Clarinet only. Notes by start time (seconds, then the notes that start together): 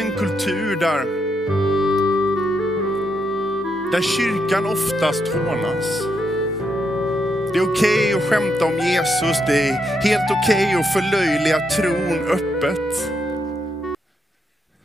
Already playing: C5
0.16 B4
1.03 A4
1.49 G4
2.36 F#4
2.59 A4
2.81 G4
3.64 E4
3.85 F#4
4.05 G4
4.90 C5
5.12 A4
5.31 B4
6.00 G4
6.18 A4
6.60 G4
7.50 F#4
7.96 B4
8.81 G5
9.03 F#5
9.22 E5
9.70 F#5
9.79 E5
9.88 D5
9.96 E5
10.04 F#5
10.27 A5
10.46 G5
11.28 E5
11.70 D5
11.91 C5
12.10 B4
12.33 A4
12.54 B4
12.99 C5
13.83 F#4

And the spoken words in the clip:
en kultur där där kyrkan oftast hånas. Det är okej okay att skämta om Jesus, det är helt okej okay att förlöjliga tron öppet.